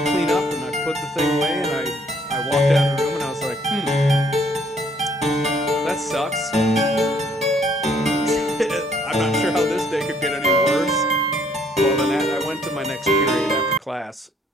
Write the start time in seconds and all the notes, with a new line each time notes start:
0.06 D4 F5
0.28 A4
0.51 A5
0.73 F5
0.95 A5
1.18 D3 A#5
1.41 G5
1.64 A#4
1.86 A#5
2.09 E5
2.31 G5
2.52 C#3 A5
2.76 G5
2.98 A4
3.20 A5
3.42 E5
3.65 G5
3.87 C#3 A5
4.10 G5
4.33 A4
4.55 A5
4.77 E5
4.99 G5
5.22 D3 A5
5.45 D4 F5
5.67 A4
5.89 A5
6.10 D5
6.32 F5
6.53 A2 A5
6.76 C#4 G5
6.97 A4
7.19 A5
7.41 C#5
7.62 G5
7.83 D2 A5
8.06 D4 F5
8.28 A4
8.49 A5
8.70 D5
8.92 F5
9.13 A2 A5
9.34 D4 F5
9.56 A4
9.78 A5
10.01 D5
10.22 F5
10.44 F#2 C6
10.66 D4 A5
10.88 C5
11.10 C6
11.33 D5
11.55 A5
11.77 G2 A#5
11.98 D4 D5
12.20 A#4
12.41 A#5
12.63 D5
12.85 A#5
13.06 G2 C6
13.27 D#4 A5
13.50 C5
13.71 C6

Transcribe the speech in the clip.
clean up and I put the thing away and I I walked out of the room and I was like, "Hmm. That sucks." I'm not sure how this day could get any worse. Well, then I I went to my next period after class,